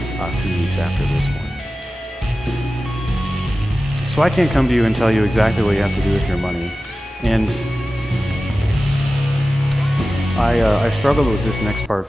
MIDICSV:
0, 0, Header, 1, 5, 480
1, 0, Start_track
1, 0, Key_signature, 4, "minor"
1, 0, Tempo, 627615
1, 916, Time_signature, 4, 2, 24, 8
1, 9069, End_track
2, 0, Start_track
2, 0, Title_t, "Lead electric guitar"
2, 0, Program_c, 0, 29
2, 0, Note_on_c, 0, 78, 96
2, 240, Note_off_c, 0, 78, 0
2, 259, Note_on_c, 0, 80, 84
2, 737, Note_off_c, 0, 80, 0
2, 746, Note_on_c, 0, 80, 95
2, 906, Note_off_c, 0, 80, 0
2, 919, Note_on_c, 0, 78, 87
2, 1216, Note_on_c, 0, 76, 84
2, 1232, Note_off_c, 0, 78, 0
2, 1668, Note_off_c, 0, 76, 0
2, 1697, Note_on_c, 0, 80, 96
2, 2185, Note_on_c, 0, 85, 95
2, 2193, Note_off_c, 0, 80, 0
2, 2633, Note_off_c, 0, 85, 0
2, 3328, Note_on_c, 0, 76, 85
2, 3772, Note_off_c, 0, 76, 0
2, 3794, Note_on_c, 0, 80, 106
2, 4099, Note_off_c, 0, 80, 0
2, 4103, Note_on_c, 0, 78, 92
2, 4552, Note_off_c, 0, 78, 0
2, 4590, Note_on_c, 0, 76, 94
2, 4748, Note_on_c, 0, 78, 100
2, 4766, Note_off_c, 0, 76, 0
2, 5203, Note_off_c, 0, 78, 0
2, 5239, Note_on_c, 0, 80, 98
2, 5727, Note_on_c, 0, 73, 70
2, 5733, Note_off_c, 0, 80, 0
2, 6478, Note_off_c, 0, 73, 0
2, 7482, Note_on_c, 0, 73, 97
2, 7492, Note_on_c, 0, 78, 112
2, 7641, Note_off_c, 0, 73, 0
2, 7641, Note_off_c, 0, 78, 0
2, 7658, Note_on_c, 0, 73, 80
2, 7660, Note_on_c, 0, 78, 83
2, 7796, Note_off_c, 0, 73, 0
2, 7803, Note_off_c, 0, 78, 0
2, 7805, Note_on_c, 0, 73, 75
2, 7814, Note_on_c, 0, 78, 84
2, 7951, Note_off_c, 0, 73, 0
2, 7962, Note_off_c, 0, 78, 0
2, 7969, Note_on_c, 0, 73, 79
2, 7977, Note_on_c, 0, 76, 90
2, 8113, Note_off_c, 0, 73, 0
2, 8123, Note_off_c, 0, 76, 0
2, 8136, Note_on_c, 0, 73, 78
2, 8146, Note_on_c, 0, 76, 88
2, 8277, Note_off_c, 0, 73, 0
2, 8287, Note_off_c, 0, 76, 0
2, 8296, Note_on_c, 0, 73, 70
2, 8302, Note_on_c, 0, 76, 67
2, 8437, Note_off_c, 0, 73, 0
2, 8443, Note_off_c, 0, 76, 0
2, 8456, Note_on_c, 0, 64, 73
2, 8463, Note_on_c, 0, 73, 85
2, 8596, Note_off_c, 0, 64, 0
2, 8606, Note_off_c, 0, 73, 0
2, 8623, Note_on_c, 0, 64, 84
2, 8629, Note_on_c, 0, 73, 100
2, 8760, Note_off_c, 0, 64, 0
2, 8769, Note_off_c, 0, 73, 0
2, 8779, Note_on_c, 0, 64, 81
2, 8784, Note_on_c, 0, 73, 98
2, 8918, Note_off_c, 0, 64, 0
2, 8926, Note_off_c, 0, 73, 0
2, 8947, Note_on_c, 0, 73, 90
2, 9069, Note_off_c, 0, 73, 0
2, 9069, End_track
3, 0, Start_track
3, 0, Title_t, "Distorted electric guitar"
3, 0, Program_c, 1, 30
3, 0, Note_on_c, 1, 47, 94
3, 250, Note_off_c, 1, 47, 0
3, 253, Note_on_c, 1, 42, 93
3, 728, Note_off_c, 1, 42, 0
3, 737, Note_on_c, 1, 37, 100
3, 905, Note_off_c, 1, 37, 0
3, 915, Note_on_c, 1, 37, 66
3, 1068, Note_off_c, 1, 37, 0
3, 1703, Note_on_c, 1, 47, 91
3, 2351, Note_off_c, 1, 47, 0
3, 2356, Note_on_c, 1, 42, 97
3, 2652, Note_off_c, 1, 42, 0
3, 2663, Note_on_c, 1, 44, 94
3, 2831, Note_off_c, 1, 44, 0
3, 2836, Note_on_c, 1, 37, 98
3, 3460, Note_off_c, 1, 37, 0
3, 3473, Note_on_c, 1, 47, 112
3, 4095, Note_off_c, 1, 47, 0
3, 4101, Note_on_c, 1, 42, 97
3, 4573, Note_off_c, 1, 42, 0
3, 4581, Note_on_c, 1, 37, 99
3, 4749, Note_off_c, 1, 37, 0
3, 4759, Note_on_c, 1, 37, 65
3, 4911, Note_off_c, 1, 37, 0
3, 5545, Note_on_c, 1, 47, 88
3, 6194, Note_off_c, 1, 47, 0
3, 6200, Note_on_c, 1, 42, 99
3, 6496, Note_off_c, 1, 42, 0
3, 6506, Note_on_c, 1, 44, 107
3, 6675, Note_off_c, 1, 44, 0
3, 6679, Note_on_c, 1, 37, 113
3, 7633, Note_off_c, 1, 37, 0
3, 7644, Note_on_c, 1, 42, 101
3, 7938, Note_off_c, 1, 42, 0
3, 7945, Note_on_c, 1, 40, 96
3, 8114, Note_off_c, 1, 40, 0
3, 8126, Note_on_c, 1, 44, 99
3, 8503, Note_off_c, 1, 44, 0
3, 8506, Note_on_c, 1, 47, 99
3, 9069, Note_off_c, 1, 47, 0
3, 9069, End_track
4, 0, Start_track
4, 0, Title_t, "Picked electric bass"
4, 0, Program_c, 2, 34
4, 0, Note_on_c, 2, 35, 92
4, 229, Note_off_c, 2, 35, 0
4, 259, Note_on_c, 2, 30, 85
4, 710, Note_off_c, 2, 30, 0
4, 738, Note_on_c, 2, 25, 98
4, 902, Note_off_c, 2, 25, 0
4, 912, Note_on_c, 2, 25, 79
4, 1056, Note_off_c, 2, 25, 0
4, 1698, Note_on_c, 2, 35, 100
4, 2324, Note_off_c, 2, 35, 0
4, 2353, Note_on_c, 2, 30, 90
4, 2638, Note_off_c, 2, 30, 0
4, 2660, Note_on_c, 2, 32, 96
4, 2823, Note_off_c, 2, 32, 0
4, 2833, Note_on_c, 2, 25, 95
4, 3437, Note_off_c, 2, 25, 0
4, 3467, Note_on_c, 2, 35, 103
4, 4071, Note_off_c, 2, 35, 0
4, 4099, Note_on_c, 2, 30, 91
4, 4551, Note_off_c, 2, 30, 0
4, 4579, Note_on_c, 2, 25, 87
4, 4743, Note_off_c, 2, 25, 0
4, 4751, Note_on_c, 2, 25, 82
4, 4896, Note_off_c, 2, 25, 0
4, 5541, Note_on_c, 2, 35, 97
4, 6167, Note_off_c, 2, 35, 0
4, 6197, Note_on_c, 2, 30, 94
4, 6482, Note_off_c, 2, 30, 0
4, 6500, Note_on_c, 2, 32, 85
4, 6665, Note_off_c, 2, 32, 0
4, 6676, Note_on_c, 2, 25, 99
4, 7607, Note_off_c, 2, 25, 0
4, 7639, Note_on_c, 2, 30, 90
4, 7923, Note_off_c, 2, 30, 0
4, 7941, Note_on_c, 2, 28, 87
4, 8105, Note_off_c, 2, 28, 0
4, 8116, Note_on_c, 2, 32, 96
4, 8482, Note_off_c, 2, 32, 0
4, 8510, Note_on_c, 2, 35, 93
4, 9046, Note_off_c, 2, 35, 0
4, 9069, End_track
5, 0, Start_track
5, 0, Title_t, "Drums"
5, 258, Note_on_c, 9, 36, 91
5, 259, Note_on_c, 9, 51, 60
5, 334, Note_off_c, 9, 36, 0
5, 336, Note_off_c, 9, 51, 0
5, 356, Note_on_c, 9, 38, 33
5, 432, Note_off_c, 9, 38, 0
5, 433, Note_on_c, 9, 51, 84
5, 510, Note_off_c, 9, 51, 0
5, 739, Note_on_c, 9, 36, 108
5, 742, Note_on_c, 9, 51, 65
5, 815, Note_off_c, 9, 36, 0
5, 819, Note_off_c, 9, 51, 0
5, 913, Note_on_c, 9, 36, 93
5, 915, Note_on_c, 9, 51, 97
5, 989, Note_off_c, 9, 36, 0
5, 991, Note_off_c, 9, 51, 0
5, 1221, Note_on_c, 9, 51, 73
5, 1298, Note_off_c, 9, 51, 0
5, 1394, Note_on_c, 9, 51, 92
5, 1470, Note_off_c, 9, 51, 0
5, 1699, Note_on_c, 9, 36, 101
5, 1703, Note_on_c, 9, 51, 67
5, 1775, Note_off_c, 9, 36, 0
5, 1779, Note_off_c, 9, 51, 0
5, 1879, Note_on_c, 9, 51, 89
5, 1888, Note_on_c, 9, 38, 110
5, 1956, Note_off_c, 9, 51, 0
5, 1965, Note_off_c, 9, 38, 0
5, 2180, Note_on_c, 9, 51, 63
5, 2257, Note_off_c, 9, 51, 0
5, 2354, Note_on_c, 9, 36, 102
5, 2357, Note_on_c, 9, 51, 102
5, 2430, Note_off_c, 9, 36, 0
5, 2433, Note_off_c, 9, 51, 0
5, 2659, Note_on_c, 9, 36, 98
5, 2664, Note_on_c, 9, 51, 72
5, 2735, Note_off_c, 9, 36, 0
5, 2740, Note_off_c, 9, 51, 0
5, 2834, Note_on_c, 9, 36, 103
5, 2839, Note_on_c, 9, 51, 106
5, 2910, Note_off_c, 9, 36, 0
5, 2916, Note_off_c, 9, 51, 0
5, 3144, Note_on_c, 9, 51, 68
5, 3220, Note_off_c, 9, 51, 0
5, 3312, Note_on_c, 9, 51, 90
5, 3389, Note_off_c, 9, 51, 0
5, 3466, Note_on_c, 9, 36, 103
5, 3543, Note_off_c, 9, 36, 0
5, 3623, Note_on_c, 9, 51, 61
5, 3699, Note_off_c, 9, 51, 0
5, 3794, Note_on_c, 9, 51, 90
5, 3803, Note_on_c, 9, 38, 116
5, 3870, Note_off_c, 9, 51, 0
5, 3879, Note_off_c, 9, 38, 0
5, 4097, Note_on_c, 9, 36, 105
5, 4099, Note_on_c, 9, 51, 61
5, 4174, Note_off_c, 9, 36, 0
5, 4175, Note_off_c, 9, 51, 0
5, 4273, Note_on_c, 9, 51, 81
5, 4349, Note_off_c, 9, 51, 0
5, 4578, Note_on_c, 9, 36, 101
5, 4581, Note_on_c, 9, 51, 63
5, 4655, Note_off_c, 9, 36, 0
5, 4657, Note_off_c, 9, 51, 0
5, 4752, Note_on_c, 9, 36, 101
5, 4753, Note_on_c, 9, 51, 94
5, 4828, Note_off_c, 9, 36, 0
5, 4829, Note_off_c, 9, 51, 0
5, 5055, Note_on_c, 9, 51, 68
5, 5131, Note_off_c, 9, 51, 0
5, 5233, Note_on_c, 9, 51, 89
5, 5309, Note_off_c, 9, 51, 0
5, 5540, Note_on_c, 9, 51, 65
5, 5541, Note_on_c, 9, 36, 102
5, 5617, Note_off_c, 9, 36, 0
5, 5617, Note_off_c, 9, 51, 0
5, 5711, Note_on_c, 9, 51, 87
5, 5720, Note_on_c, 9, 38, 108
5, 5788, Note_off_c, 9, 51, 0
5, 5797, Note_off_c, 9, 38, 0
5, 6021, Note_on_c, 9, 51, 62
5, 6098, Note_off_c, 9, 51, 0
5, 6121, Note_on_c, 9, 38, 33
5, 6197, Note_off_c, 9, 38, 0
5, 6207, Note_on_c, 9, 38, 59
5, 6283, Note_off_c, 9, 38, 0
5, 6352, Note_on_c, 9, 48, 65
5, 6428, Note_off_c, 9, 48, 0
5, 6500, Note_on_c, 9, 45, 93
5, 6576, Note_off_c, 9, 45, 0
5, 6591, Note_on_c, 9, 43, 83
5, 6667, Note_off_c, 9, 43, 0
5, 6678, Note_on_c, 9, 49, 127
5, 6678, Note_on_c, 9, 57, 69
5, 6679, Note_on_c, 9, 36, 122
5, 6754, Note_off_c, 9, 49, 0
5, 6754, Note_off_c, 9, 57, 0
5, 6755, Note_off_c, 9, 36, 0
5, 7162, Note_on_c, 9, 57, 58
5, 7172, Note_on_c, 9, 38, 31
5, 7239, Note_off_c, 9, 57, 0
5, 7248, Note_off_c, 9, 38, 0
5, 7638, Note_on_c, 9, 57, 61
5, 7647, Note_on_c, 9, 38, 114
5, 7714, Note_off_c, 9, 57, 0
5, 7724, Note_off_c, 9, 38, 0
5, 7944, Note_on_c, 9, 36, 107
5, 8020, Note_off_c, 9, 36, 0
5, 8117, Note_on_c, 9, 36, 103
5, 8119, Note_on_c, 9, 57, 60
5, 8193, Note_off_c, 9, 36, 0
5, 8195, Note_off_c, 9, 57, 0
5, 8508, Note_on_c, 9, 36, 98
5, 8585, Note_off_c, 9, 36, 0
5, 8597, Note_on_c, 9, 36, 106
5, 8599, Note_on_c, 9, 57, 68
5, 8673, Note_off_c, 9, 36, 0
5, 8675, Note_off_c, 9, 57, 0
5, 9069, End_track
0, 0, End_of_file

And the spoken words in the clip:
uh, three weeks after this one. So I can't come to you and tell you exactly what you have to do with your money. And I, uh, I struggled with this next part